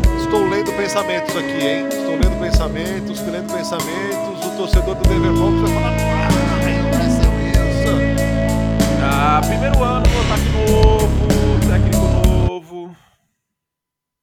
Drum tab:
CC |----------------|----------------|----------------|----------------|
HH |x-x-x-x-x-x-x-x-|x-x-x-x-x-x-x-x-|x-x-x-x-x-x-x-x-|x-x-x-x-x-x-x-x-|
SD |--------r-------|--------r-------|--------oo------|--------o-------|
BD |o-------------o-|o-------------o-|o-------------o-|o-------------o-|

CC |x---------------|
HH |--x-x-x-x-x-x-x-|
SD |--------o-------|
BD |o----o--------o-|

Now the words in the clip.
Estou lendo pensamentos aqui, hein? Estou lendo pensamentos, estou lendo pensamentos. O torcedor do Denver Broncos vai falar: pá, e o Russell Wilson? Ah, primeiro ano no ataque novo, técnico novo.